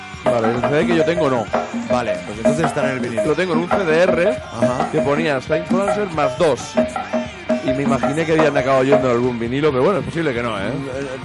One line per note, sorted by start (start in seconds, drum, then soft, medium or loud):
0.26 bombo low medium
0.26 cowbell soft
0.26 djembe slap medium
0.26 djembe tone medium
0.26 djembe bass medium
0.44 bombo rim medium
0.44 djembe tone medium
0.54 djembe slap medium
0.63 cowbell soft
0.63 djembe slap medium
0.81 djembe tone medium
0.91 djembe slap medium
1.00 cowbell soft
1.17 cowbell soft
1.17 djembe slap soft
1.36 bombo rim soft
1.36 bombo low loud
1.36 djembe tone medium
1.36 djembe bass medium
1.53 bombo rim medium
1.53 cowbell soft
1.53 djembe slap soft
1.53 djembe slap loud
1.72 djembe slap medium
1.72 djembe tone medium
1.90 cowbell soft
1.90 djembe tone medium
2.08 cowbell soft
2.27 bombo rim soft
2.27 djembe slap medium
2.45 bombo low medium
2.45 cowbell medium
2.45 djembe tone medium
2.45 djembe bass medium
2.63 bombo rim medium
2.63 djembe slap medium
2.81 cowbell soft
2.81 djembe slap medium
2.81 djembe tone medium
2.99 djembe tone soft
2.99 djembe tone medium
3.17 cowbell soft
3.36 djembe slap medium
3.53 bombo rim soft
3.53 bombo low medium
3.53 djembe tone medium
3.53 djembe bass medium
3.71 bombo rim medium
3.71 cowbell soft
3.71 djembe slap soft
3.71 djembe slap medium
3.90 djembe slap medium
3.90 djembe tone medium
4.07 cowbell soft
4.07 djembe tone soft
4.07 djembe tone medium
4.26 cowbell soft
4.43 bombo rim soft
4.43 djembe slap soft
4.62 bombo low medium
4.62 cowbell medium
4.62 djembe tone medium
4.62 djembe bass medium
4.80 bombo rim medium
4.80 djembe slap medium
4.98 cowbell soft
4.98 djembe slap medium
4.98 djembe tone medium
5.16 djembe tone medium
5.52 cowbell soft
5.52 djembe slap medium
5.69 bombo rim soft
5.69 bombo low loud
5.69 djembe tone medium
5.69 djembe bass medium
5.88 bombo rim medium
5.88 cowbell soft
5.88 djembe slap soft
6.06 djembe slap medium
6.23 cowbell soft
6.23 djembe tone medium
6.60 bombo rim soft
6.60 djembe slap medium
6.77 bombo rim soft
6.77 bombo low medium
6.77 cowbell medium
6.77 djembe tone loud
6.77 djembe tone medium
6.77 djembe bass medium
6.96 bombo rim medium
6.96 djembe slap soft
7.13 cowbell soft
7.13 djembe slap medium
7.13 djembe tone loud
7.32 djembe tone medium
7.49 bombo rim soft
7.49 cowbell soft
7.49 djembe tone medium
7.67 cowbell soft
7.67 djembe slap medium
7.85 bombo low loud
7.85 djembe tone medium
7.85 djembe tone loud
7.85 djembe bass medium
8.03 bombo rim medium
8.03 cowbell soft
8.03 djembe slap soft
8.03 djembe tone medium
8.20 bombo rim soft
8.20 djembe slap medium
8.38 cowbell soft
8.38 djembe slap loud
8.38 djembe tone medium
8.56 bombo rim soft
8.56 cowbell soft
8.56 djembe slap soft
8.74 djembe slap medium
8.92 bombo low medium
8.92 cowbell medium
8.92 djembe slap loud
8.92 djembe bass medium